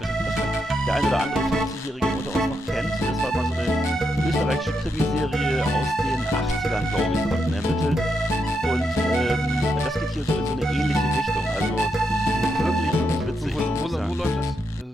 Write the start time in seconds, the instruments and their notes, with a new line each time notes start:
0.03 fingered electric bass A1, accordion E5, high timbale, long guiro
0.20 high conga
0.36 nylon-string guitar C#4 E4 A4, high conga, high timbale, short guiro
0.53 high timbale, short guiro
0.69 fingered electric bass C#2, accordion B5, high timbale, long guiro
1.03 fingered electric bass C#2, nylon-string guitar C#4 E4 A4, accordion A5, high conga, high timbale, short guiro
1.19 accordion F#5, high timbale, short guiro
1.35 fingered electric bass A1, nylon-string guitar C#4 E4 A4, accordion E5 A5 C#6, high conga, high timbale, long guiro
1.52 fingered electric bass A1, nylon-string guitar C#4 E4 A4, accordion E5 A5 C#6, high conga, high timbale, long guiro
2.02 fingered electric bass A1, nylon-string guitar C#4 E4 A4, accordion E5 A5 C#6, high conga, high timbale, long guiro
2.35 fingered electric bass A1, nylon-string guitar C#4 E4 A4, accordion E5 A5 C#6, high conga, high timbale, long guiro
2.68 fingered electric bass A1, accordion E5, cowbell, long guiro
2.85 high conga
3.01 nylon-string guitar C#4 E4 A4, accordion A5, high conga, short guiro
3.18 accordion A5, short guiro
3.34 fingered electric bass E2, cowbell, long guiro
3.51 accordion E5
3.67 fingered electric bass E2, nylon-string guitar C#4 E4 A4, accordion E5, high conga, short guiro
3.84 accordion F#5, short guiro
4.00 fingered electric bass D2, cowbell, long guiro
4.17 accordion F#5, high conga, low conga
4.33 nylon-string guitar D4 F#4 A4, accordion E5, high conga, short guiro
4.50 accordion D5, short guiro
4.67 fingered electric bass A1, cowbell, long guiro
4.99 fingered electric bass A1, nylon-string guitar D4 F#4 A4, high conga, low conga, low timbale, short guiro
5.16 short guiro
5.33 fingered electric bass D2, accordion F#5, cowbell, long guiro
5.62 nylon-string guitar D4, accordion B5, high conga
5.66 nylon-string guitar F#4 B4, accordion A5, short guiro
5.82 accordion A5, short guiro
5.99 fingered electric bass A1, cowbell, long guiro
6.17 accordion E5
6.32 fingered electric bass A1, nylon-string guitar D4 F#4 B4, accordion E5, high conga, short guiro
6.49 accordion F#5, short guiro
6.65 fingered electric bass A1, cowbell, long guiro
6.82 accordion F#5, low conga
6.98 nylon-string guitar C#4 E4 A4, accordion E5, high conga, short guiro
7.14 accordion E5, high conga, short guiro
7.25 high conga
7.31 fingered electric bass E2, cowbell, long guiro
7.36 high conga
7.47 low conga
7.63 fingered electric bass E2, nylon-string guitar C#4 E4 A4, low timbale, short guiro
7.70 low conga
7.80 low conga, short guiro
7.91 low conga
7.97 fingered electric bass A1, accordion E5, cowbell, long guiro
8.29 nylon-string guitar C#4 E4 A4, accordion A5, high conga, short guiro
8.43 accordion B5, short guiro
8.47 accordion A5
8.63 fingered electric bass E2, accordion F#5, cowbell, long guiro
8.80 accordion E5
8.96 fingered electric bass E2, nylon-string guitar C#4 E4 A4, accordion E5, high conga, short guiro
9.13 accordion F#5, short guiro
9.29 fingered electric bass D2, cowbell, long guiro
9.46 accordion F#5
9.62 nylon-string guitar D4 F#4 A4, accordion E5, high conga, short guiro
9.79 accordion D5, short guiro
9.95 fingered electric bass A1, cowbell, long guiro
10.28 fingered electric bass A1, nylon-string guitar D4 F#4 A4, high conga, low conga, low timbale, short guiro
10.45 short guiro
10.61 fingered electric bass D2, accordion F#5, cowbell, long guiro
10.78 high conga
10.95 nylon-string guitar D4 F#4 B4, accordion A5, high conga, short guiro
11.11 accordion A5, short guiro
11.27 fingered electric bass A1, cowbell, long guiro
11.44 accordion E5
11.60 fingered electric bass A1, nylon-string guitar D4 F#4 A4, accordion F#5, high conga, low timbale, short guiro
11.77 accordion A5, short guiro
11.93 fingered electric bass A1, accordion A5, cowbell, long guiro
12.10 high conga
12.26 nylon-string guitar C#4 E4 A4, high conga, short guiro
12.43 high conga, high timbale, short guiro
12.55 high timbale
12.59 fingered electric bass E2, cowbell, high conga, long guiro
12.65 low timbale
12.88 low timbale
12.93 fingered electric bass E2, nylon-string guitar C#4 E4 A4, low conga, short guiro
12.99 low timbale
13.09 low conga, low timbale, short guiro
13.20 low timbale
13.25 fingered electric bass A1, long guiro
13.59 nylon-string guitar C#4 E4 A4, high conga, short guiro
13.76 short guiro
13.92 fingered electric bass E2, long guiro
14.24 fingered electric bass C#2, nylon-string guitar C#4 E4 A4, high conga, short guiro
14.42 short guiro
14.57 fingered electric bass A1, long guiro